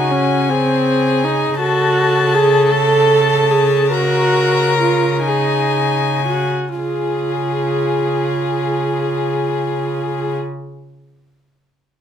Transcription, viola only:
Already playing: D#4
0.12 C#4
0.49 C4
1.24 D#4
1.61 F#4
2.34 G#4
2.71 A4
3.51 G#4
3.93 F#4
4.80 F4
5.25 D#4
6.27 F#4
6.79 F4

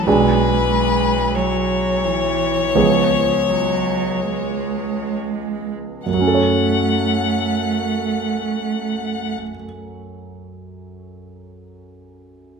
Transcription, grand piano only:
0.07 B1 G#3 D4 G#4
2.75 C#2 F3 B3 G#4
6.06 F#2
6.14 F#3
6.20 C#4
6.27 A4
6.35 C#5

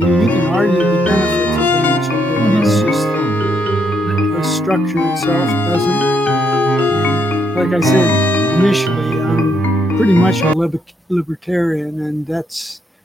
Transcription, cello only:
0.02 F2
0.28 C3
0.67 F3
1.06 D#2
1.45 D#2
1.71 C3
2.36 A#2
2.63 G#2
2.88 D#3
3.28 G#2
3.66 G2
4.06 G2
4.31 D#3
4.70 F3
4.97 D#3
5.22 C#3
5.49 G#2
5.88 C#3
6.26 C3
6.66 C3
6.92 G#2
7.57 F3
7.83 C3
8.09 G2
8.47 C3
8.86 A#2
9.25 A#2
9.51 G2
10.16 A#2
10.42 D#3

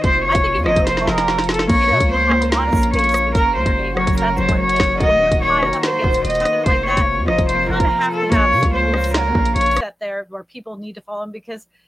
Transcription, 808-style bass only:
0.04 F1
0.25 F#1
0.35 F1
0.56 F2
0.66 F1
0.76 F1
1.07 F1
1.69 A#1
1.90 C#3
2.00 C#2
2.73 A#1
2.94 A#1
3.35 F#1
3.56 C#2
3.66 F#1
4.07 F#1
4.38 F#1
4.49 F#1
4.80 F#1
5.01 D#1
5.32 D#1
5.63 F1
6.04 D#1
6.25 D#1
6.66 F1
6.87 F#1
6.97 F1
7.18 F2
7.28 F1
7.38 F1
7.70 F1
7.80 F1
8.32 A#1
8.52 C#3
8.63 C#2
9.35 A#1
9.56 A#1

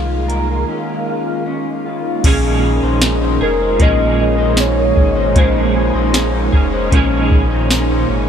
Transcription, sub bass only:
Already playing: C2
2.24 A#1
2.83 A#1
3.41 F1
3.80 A#1
4.97 G#1
5.36 A#1
5.94 A#1
6.54 F1
6.92 A#1
8.09 G#1

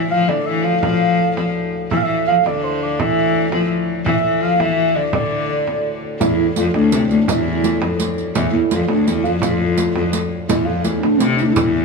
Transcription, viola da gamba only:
0.10 F3
0.28 D3
0.46 E3
0.64 F3
0.82 F3
1.37 F3
1.90 E3
2.04 E3
2.27 F3
2.45 D3
3.00 E3
3.52 F3
4.05 E3
4.23 E3
4.41 F3
4.60 E3
4.95 D3
5.13 D3
6.20 E2
6.57 F2
6.76 D2
6.93 C3
7.09 D2
7.27 E2
7.81 F2
8.36 E2
8.54 E2
8.72 F2
8.90 D2
9.07 E2
9.26 F2
9.44 F2
9.97 F2
10.49 E2
10.67 F2
10.86 E2
11.04 D2
11.20 C3
11.39 D2
11.48 D2
11.58 E2

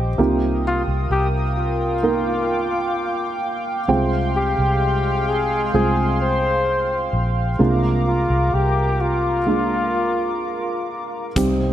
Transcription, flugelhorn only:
0.67 F4
1.12 G4
1.58 F4
4.36 G4
5.29 G#4
5.75 G#4
6.22 C5
8.08 F4
8.54 G4
9.02 F4

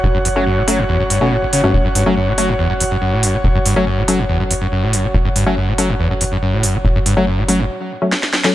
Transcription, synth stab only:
0.36 F#3 A3 C#4
0.68 F#3 A3 C#4
1.21 F#3 A3 C#4
1.64 F#3 A3 C#4
2.06 F#3 A3 C#4
2.38 F#3 A3 C#4
3.76 F#3 A3 C#4
4.08 F#3 A3 C#4
5.46 F#3 A3 C#4
5.78 F#3 A3 C#4
7.17 F#3 A3 C#4
7.48 F#3 A3 C#4
8.02 F#3 A3 C#4
8.44 F#3 A3 C#4

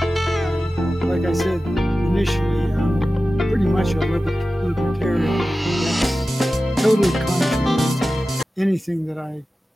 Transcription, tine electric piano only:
0.77 F3 C4 E4 A4
1.02 F3 C4 E4 A4
1.27 F3 C4 E4 A4
1.65 F3 A#3 D4 F4
2.77 F3 A#3 D4 G4
3.65 F3 A#3 D4 G4
3.77 F3 A#3 D4 A#4
4.77 F3 A#3 D4 G4
5.02 F3 A#3 D4 G4
5.27 F3 A#3 D4 G4
5.65 F3 A#3 D4 F4
6.77 E3 A#3 C4 G4
7.65 E3 A#3 C4 G4
7.77 E3 A#3 C4 A#4

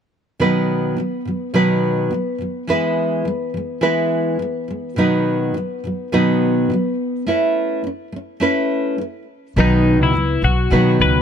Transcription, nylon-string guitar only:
0.40 B2 D#3 F#3 B3 D#4 B4
0.97 B2 D#3 F#3
1.25 B2 D#3 F#3
1.54 B2 D#3 F#3 B3 D#4 B4
2.11 B2 D#3 F#3
2.38 B2 D#3 F#3
2.67 E3 G#3 B3 E4 B4
3.25 E3 G#3
3.54 E3 G#3
3.81 E3 G#3 B3 E4 B4
4.39 E3 G#3
4.68 E3 G#3
4.96 B2 D#3 F#3 B3 D#4 B4
5.54 B2 D#3 F#3
5.84 B2 D#3 F#3
6.12 B2 D#3 F#3 B3 D#4 B4
6.70 B2 D#3 F#3
7.27 A3 C#4 E4 B4
7.84 A3 C#4
8.12 A3 C#4
8.40 A3 C#4 E4 B4
8.98 A3 C#4
9.57 B2 D#3 F#3 B3 D#4 B4
10.13 B2 D#3 F#3
10.42 B2 D#3 F#3
10.70 B2 D#3 F#3 B3 D#4 B4

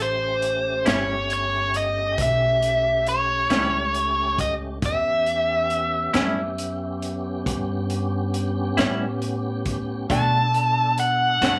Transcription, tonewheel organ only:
Already playing: A3 C#4 G4
4.83 B3 C#4 G4
10.09 D4 A4

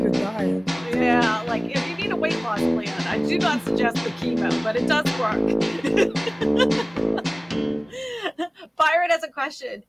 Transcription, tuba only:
Already playing: B1
0.39 F#2
0.93 E2
1.48 A#1
2.02 A1
2.57 E2
3.11 D2
3.66 A1
4.21 E2
4.76 B1
5.32 A1
5.86 A1
6.41 D2
6.96 A1
7.51 D2

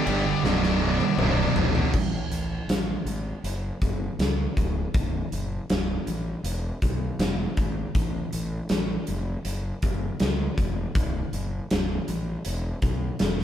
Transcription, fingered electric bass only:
0.06 G1
0.43 B0
1.17 B0
1.56 G#1
1.94 A1
2.30 A1
2.68 A1
3.05 G#1
3.43 F#1
3.81 F#1
4.19 C#2
4.57 C#1
4.94 B0
5.32 F#1
5.70 B0
6.07 A1
6.44 E1
6.82 B1
7.19 E1
7.57 G#1
7.95 A1
8.33 A1
8.70 A1
9.08 F1
9.45 F#1
9.83 F#1
10.20 C#2
10.58 E1
10.95 B0
11.32 F#1
11.71 B0
12.08 A1
12.46 E1
12.82 B1
13.20 E1

